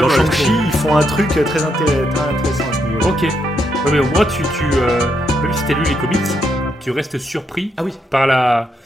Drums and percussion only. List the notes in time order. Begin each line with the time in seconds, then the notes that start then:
0.03 maracas
0.16 kick, snare, maracas
0.32 snare
0.44 maracas
0.73 kick, snare, maracas
0.89 snare
1.01 maracas
1.17 snare, maracas
1.30 kick, snare, maracas
1.46 snare
1.58 maracas
1.74 maracas
1.87 kick, snare, maracas
2.16 snare, maracas
2.44 kick, snare, maracas
2.60 snare
2.73 maracas
3.01 kick, snare, maracas
3.30 maracas
3.58 kick, snare, maracas
3.74 snare
3.87 maracas
4.02 snare, maracas
4.15 kick, snare, maracas
4.44 snare, maracas
4.72 kick, snare, maracas
4.88 snare
5.00 maracas
5.29 kick, snare, maracas
5.56 maracas
5.85 kick, snare, maracas
6.14 snare, maracas
6.29 snare, maracas
6.42 snare, floor tom, splash, maracas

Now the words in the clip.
Dans Shang-Chi, ils font un truc très, intér- très intéressant à ce niveau-là. Ok. Ouais, mais au moins, tu, tu euh, même si t'as lu les comics, tu restes surpris Ah oui. par la.